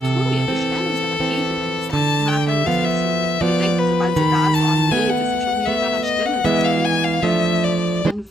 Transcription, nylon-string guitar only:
0, 0, Header, 1, 2, 480
1, 0, Start_track
1, 0, Tempo, 732601
1, 1264, Time_signature, 3, 2, 24, 8
1, 1747, Tempo, 750000
1, 3667, Tempo, 802139
1, 5127, End_track
2, 0, Start_track
2, 0, Title_t, "Nylon-string guitar"
2, 0, Program_c, 0, 24
2, 0, Note_on_c, 0, 48, 54
2, 292, Note_off_c, 0, 48, 0
2, 312, Note_on_c, 0, 52, 37
2, 315, Note_on_c, 0, 60, 45
2, 758, Note_off_c, 0, 52, 0
2, 758, Note_off_c, 0, 60, 0
2, 786, Note_on_c, 0, 52, 41
2, 790, Note_on_c, 0, 60, 43
2, 1240, Note_off_c, 0, 52, 0
2, 1242, Note_off_c, 0, 60, 0
2, 1266, Note_on_c, 0, 50, 57
2, 1733, Note_off_c, 0, 50, 0
2, 1746, Note_on_c, 0, 53, 43
2, 1754, Note_on_c, 0, 59, 48
2, 2198, Note_off_c, 0, 53, 0
2, 2202, Note_off_c, 0, 59, 0
2, 2223, Note_on_c, 0, 53, 43
2, 2232, Note_on_c, 0, 59, 43
2, 2681, Note_off_c, 0, 53, 0
2, 2686, Note_off_c, 0, 59, 0
2, 2705, Note_on_c, 0, 51, 56
2, 3168, Note_off_c, 0, 51, 0
2, 3185, Note_on_c, 0, 57, 43
2, 3190, Note_on_c, 0, 59, 45
2, 3643, Note_off_c, 0, 57, 0
2, 3644, Note_off_c, 0, 59, 0
2, 3671, Note_on_c, 0, 57, 39
2, 3674, Note_on_c, 0, 59, 44
2, 4119, Note_off_c, 0, 57, 0
2, 4120, Note_off_c, 0, 59, 0
2, 4133, Note_on_c, 0, 52, 52
2, 4133, Note_on_c, 0, 56, 41
2, 4136, Note_on_c, 0, 59, 43
2, 4585, Note_off_c, 0, 56, 0
2, 4586, Note_off_c, 0, 59, 0
2, 4596, Note_off_c, 0, 52, 0
2, 4601, Note_on_c, 0, 53, 50
2, 4605, Note_on_c, 0, 57, 36
2, 4609, Note_on_c, 0, 62, 38
2, 5078, Note_off_c, 0, 57, 0
2, 5080, Note_off_c, 0, 62, 0
2, 5086, Note_off_c, 0, 53, 0
2, 5093, Note_on_c, 0, 52, 50
2, 5097, Note_on_c, 0, 56, 37
2, 5101, Note_on_c, 0, 62, 36
2, 5127, Note_off_c, 0, 52, 0
2, 5127, Note_off_c, 0, 56, 0
2, 5127, Note_off_c, 0, 62, 0
2, 5127, End_track
0, 0, End_of_file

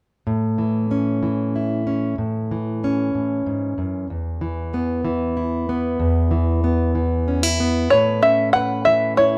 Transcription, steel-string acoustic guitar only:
0, 0, Header, 1, 2, 480
1, 0, Start_track
1, 0, Key_signature, 3, "major"
1, 0, Tempo, 636943
1, 206, Time_signature, 6, 3, 24, 8
1, 7067, End_track
2, 0, Start_track
2, 0, Title_t, "Steel-string acoustic guitar"
2, 0, Program_c, 0, 25
2, 201, Note_on_c, 0, 45, 51
2, 439, Note_on_c, 0, 52, 42
2, 687, Note_on_c, 0, 61, 34
2, 921, Note_off_c, 0, 52, 0
2, 924, Note_on_c, 0, 52, 40
2, 1173, Note_on_c, 0, 64, 37
2, 1399, Note_off_c, 0, 61, 0
2, 1408, Note_on_c, 0, 61, 36
2, 1616, Note_off_c, 0, 45, 0
2, 1619, Note_off_c, 0, 61, 0
2, 1645, Note_on_c, 0, 45, 49
2, 1891, Note_off_c, 0, 52, 0
2, 1894, Note_on_c, 0, 52, 43
2, 2142, Note_on_c, 0, 61, 37
2, 2362, Note_off_c, 0, 45, 0
2, 2372, Note_on_c, 0, 45, 42
2, 2607, Note_off_c, 0, 45, 0
2, 2610, Note_on_c, 0, 44, 45
2, 2845, Note_off_c, 0, 44, 0
2, 2848, Note_on_c, 0, 42, 44
2, 2870, Note_off_c, 0, 64, 0
2, 3066, Note_off_c, 0, 61, 0
2, 3088, Note_off_c, 0, 42, 0
2, 3092, Note_on_c, 0, 40, 50
2, 3323, Note_off_c, 0, 52, 0
2, 3326, Note_on_c, 0, 52, 46
2, 3572, Note_on_c, 0, 59, 36
2, 3799, Note_off_c, 0, 52, 0
2, 3802, Note_on_c, 0, 52, 46
2, 4046, Note_on_c, 0, 64, 41
2, 4286, Note_off_c, 0, 59, 0
2, 4289, Note_on_c, 0, 59, 40
2, 4509, Note_off_c, 0, 40, 0
2, 4518, Note_on_c, 0, 40, 57
2, 4746, Note_off_c, 0, 52, 0
2, 4755, Note_on_c, 0, 52, 47
2, 5000, Note_off_c, 0, 59, 0
2, 5003, Note_on_c, 0, 59, 41
2, 5229, Note_off_c, 0, 52, 0
2, 5238, Note_on_c, 0, 52, 42
2, 5482, Note_off_c, 0, 64, 0
2, 5485, Note_on_c, 0, 61, 43
2, 5600, Note_off_c, 0, 61, 0
2, 5600, Note_on_c, 0, 64, 36
2, 5720, Note_off_c, 0, 59, 0
2, 5729, Note_on_c, 0, 59, 42
2, 5939, Note_off_c, 0, 59, 0
2, 5961, Note_off_c, 0, 40, 0
2, 5963, Note_off_c, 0, 64, 0
2, 5967, Note_on_c, 0, 45, 50
2, 5973, Note_on_c, 0, 71, 46
2, 6199, Note_on_c, 0, 61, 40
2, 6442, Note_off_c, 0, 71, 0
2, 6445, Note_on_c, 0, 71, 38
2, 6673, Note_off_c, 0, 52, 0
2, 6682, Note_on_c, 0, 52, 42
2, 6923, Note_on_c, 0, 64, 41
2, 7067, Note_off_c, 0, 45, 0
2, 7067, Note_off_c, 0, 52, 0
2, 7067, Note_off_c, 0, 61, 0
2, 7067, Note_off_c, 0, 64, 0
2, 7067, Note_off_c, 0, 71, 0
2, 7067, End_track
0, 0, End_of_file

